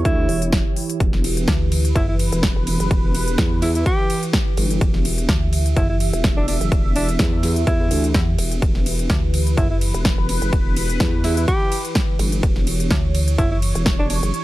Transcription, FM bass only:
1.48 1.94 D2 loud
1.96 2.30 F#1 loud
5.29 5.75 D2 medium
5.76 6.11 F#1 loud
8.15 8.37 E2 loud
9.10 9.56 D2 loud
9.57 9.92 F#1 loud
12.91 13.37 D2 loud
13.38 13.73 F#1 loud

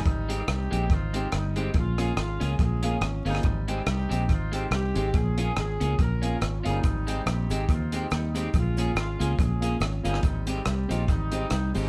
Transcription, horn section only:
0.00 0.69 G3 medium
0.00 0.49 C4 medium
0.00 0.49 D#4 medium
0.50 0.90 C4 medium
0.50 1.30 D#4 medium
0.50 0.92 G4 loud
0.91 1.33 C4 medium
0.91 1.34 F4 medium
1.34 1.73 G3 medium
1.34 1.73 C4 medium
1.34 1.76 D#4 medium
1.77 2.18 G#3 medium
1.77 2.19 C#4 medium
1.77 2.16 F4 medium
2.20 2.99 G#3 medium
2.20 2.61 C#4 medium
2.20 2.59 F4 medium
2.61 3.02 C#4 medium
2.61 3.41 F4 medium
2.61 3.04 G#4 medium
3.03 3.27 C#4 medium
3.27 4.07 G3 medium
3.27 3.71 C4 medium
3.27 3.61 D#4 medium
3.88 4.30 C4 medium
3.88 4.68 D#4 medium
3.88 4.28 G4 medium
4.31 4.73 C4 medium
4.31 4.73 F4 medium
4.74 5.12 C4 medium
4.74 5.12 D#4 medium
4.74 5.16 G4 medium
5.14 5.57 C#4 medium
5.14 5.57 F4 medium
5.14 5.58 G#4 medium
5.58 6.00 C#4 medium
5.58 6.00 F4 medium
5.58 5.98 G#4 medium
6.01 6.43 C#4 medium
6.01 6.59 F4 medium
6.01 6.43 A#4 medium
6.44 6.59 C#4 medium
6.60 6.67 F4 medium
6.69 7.48 G3 medium
6.69 7.28 C4 medium
6.69 7.28 D#4 medium
7.30 7.69 C4 medium
7.30 8.09 D#4 medium
7.30 7.71 G4 loud
7.71 8.12 C4 medium
7.71 8.10 F4 medium
8.13 8.52 G3 medium
8.13 8.52 C4 medium
8.13 8.55 D#4 medium
8.58 8.96 G#3 medium
8.58 8.96 C#4 medium
8.58 8.97 F4 medium
8.97 9.78 G#3 medium
8.97 9.39 C#4 medium
8.97 9.37 F4 medium
9.40 9.82 C#4 medium
9.40 10.20 F4 medium
9.40 9.82 G#4 medium
9.83 10.06 C#4 medium
10.06 10.87 G3 medium
10.06 10.87 C4 medium
10.06 10.42 D#4 medium
10.68 10.89 G4 medium
10.91 11.09 F4 medium
11.10 11.89 G3 medium
11.10 11.89 C4 medium
11.10 11.72 D#4 medium
11.79 11.89 F3 medium
11.79 11.89 G#3 medium
11.79 11.89 C#4 medium

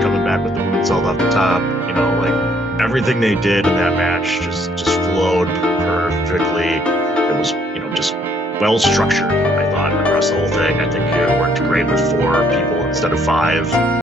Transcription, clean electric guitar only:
0.00 0.57 F3 soft
0.00 0.58 A#3 soft
0.00 0.59 D4 soft
0.00 0.60 A#4 medium
0.57 0.86 F3 medium
0.57 0.88 A#3 medium
0.57 0.89 D4 medium
0.57 0.90 A#4 medium
0.87 1.17 F3 medium
0.87 1.19 A#3 medium
0.87 1.19 D4 medium
0.87 1.20 A#4 medium
1.18 1.49 F3 medium
1.18 1.49 C4 medium
1.18 1.50 D4 medium
1.18 1.50 A#4 medium
1.49 1.80 A#2 medium
1.49 1.80 D3 medium
1.49 1.78 F3 medium
1.49 1.79 C4 medium
1.49 1.81 D4 medium
1.49 1.81 A#4 medium
1.79 1.95 F3 medium
1.79 1.96 C4 medium
1.79 1.95 D4 medium
1.79 1.94 A#4 medium
1.95 3.02 F3 soft
1.95 3.03 C4 soft
1.95 3.03 D4 soft
1.95 3.02 A#4 medium
3.02 3.32 F3 medium
3.02 3.33 C4 medium
3.02 3.34 D4 medium
3.02 3.35 A#4 medium
3.33 3.62 F3 medium
3.33 3.64 C4 medium
3.33 3.65 D4 medium
3.33 3.65 A#4 medium
3.64 3.93 F3 medium
3.64 3.94 C4 medium
3.64 3.95 D#4 medium
3.64 3.95 A4 medium
3.94 4.24 F3 medium
3.94 4.25 C4 medium
3.94 4.26 D#4 medium
3.94 4.26 A4 medium
4.25 4.40 F3 medium
4.25 4.41 C4 medium
4.25 4.40 D#4 medium
4.25 4.39 A4 medium
4.40 5.47 C4 soft
4.40 5.48 D#4 soft
4.40 5.50 A4 soft
5.47 5.76 F3 medium
5.47 5.78 C4 medium
5.47 5.79 D#4 medium
5.47 5.80 A4 medium
5.78 6.07 F3 medium
5.78 6.08 C4 medium
5.78 6.09 D#4 medium
5.78 6.10 A4 medium
6.08 6.38 F3 medium
6.08 6.39 C4 medium
6.08 6.40 D#4 medium
6.08 6.40 A4 medium
6.39 6.68 F3 medium
6.39 6.70 C4 medium
6.39 6.71 D#4 medium
6.39 6.71 A4 medium
6.70 6.85 F3 medium
6.70 6.86 C4 medium
6.70 6.86 D#4 medium
6.70 6.84 A4 medium
6.85 7.92 C4 medium
6.85 7.93 D#4 medium
6.85 7.95 A4 medium
7.92 8.21 F3 medium
7.92 8.23 C4 medium
7.92 8.24 D#4 medium
7.92 8.24 A4 medium
8.23 8.52 F3 medium
8.23 8.53 C4 medium
8.23 8.54 D#4 medium
8.23 8.55 A4 medium
8.53 8.84 F3 medium
8.53 8.85 C4 medium
8.53 8.85 D#4 medium
8.53 8.85 A4 medium
8.84 9.30 G2 medium
8.84 9.30 D3 medium
8.84 9.30 G3 medium
8.84 9.31 A#3 medium
8.84 9.30 D4 loud
8.84 9.28 A4 loud
9.30 9.74 G3 soft
9.30 9.76 A#3 medium
9.30 9.76 D4 soft
9.30 9.76 A4 medium
9.75 10.55 G3 medium
9.75 10.54 A#3 medium
9.75 10.52 D4 medium
9.75 10.51 A4 medium
10.52 10.66 G3 soft
10.52 10.67 A#3 soft
10.52 10.68 D4 medium
10.52 10.67 A4 medium
10.67 10.97 G3 medium
10.67 10.98 A#3 medium
10.67 10.99 D4 medium
10.67 11.00 A4 medium
10.98 11.28 G3 medium
10.98 11.28 A#3 medium
10.98 11.30 D4 medium
10.98 11.30 A4 medium
11.28 11.74 C3 medium
11.28 11.75 G3 loud
11.28 11.75 A#3 medium
11.28 11.75 D#4 loud
11.28 11.73 A#4 medium
11.74 12.20 A#3 soft
11.74 12.21 D#4 soft
11.74 12.20 A#4 medium
12.20 12.96 G3 medium
12.20 12.99 A#3 medium
12.20 12.96 D#4 medium
12.20 12.95 A#4 medium
12.96 13.11 A#3 soft
12.96 13.12 D#4 medium
12.96 13.12 A#4 medium
13.11 13.41 G3 medium
13.11 13.42 A#3 medium
13.11 13.43 D#4 medium
13.11 13.44 A#4 medium
13.42 13.72 G3 medium
13.42 13.71 A#3 medium
13.42 13.74 D#4 medium
13.42 13.74 A#4 medium
13.73 14.01 A#3 medium
13.73 14.01 C4 medium
13.73 14.01 F4 loud
13.73 14.01 A#4 loud

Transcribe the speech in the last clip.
coming back with the moonsault off the top. You know, like everything they did in that match just just flowed perfectly. It was you know just well structured, I thought, across the whole thing. I think it worked great with four people instead of five.